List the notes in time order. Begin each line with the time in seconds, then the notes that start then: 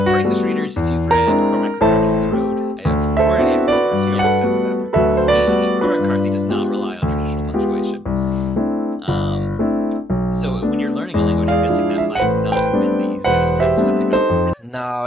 Already playing: G2
0.06 F#4
0.24 G3 A3 B3 F#4
0.76 E2
1.11 A#4 A#5
1.27 G#3 C4 D4 E4
1.81 A1 A2 A4 C5 E5 A5
2.32 A3 C4 G4
2.85 D2
3.17 A4 C5 E5
3.38 B3 C4 D4 E4 F#4
3.68 D5
3.72 F#4 B4
3.91 G2
4.19 F#5
4.24 A4 B4
4.43 G3 A3 B3 F#4
4.93 D2 F#3 A4 B4 E5
5.17 C5
5.28 F#4 B4 D5
5.47 G3 A3 B3 F#4
5.81 D4 F4 B4
5.99 G2
6.49 G#3 B3 F4 G4
7.02 D2
7.54 G#3 B3 F4 G4
8.06 C2
8.56 A3 C4 D4 E4
9.08 G1
9.59 A3 C4 D4 E4
10.10 B1
10.62 A3 B3 D4
11.14 E2 G#3
11.48 G#4 D5 F5
11.69 F3 G#3 D4 E4
11.98 E5
12.15 F#5
12.20 A1 A2 B4 C5
12.52 C5 G5
12.56 B4
12.73 G3 A3 B3 C4 D4
13.24 E1 B4 C5 F#5
13.60 G4 C5 E5
13.77 G3 A3 B3 C4 D4
14.12 D#4 A4 C5
14.30 F2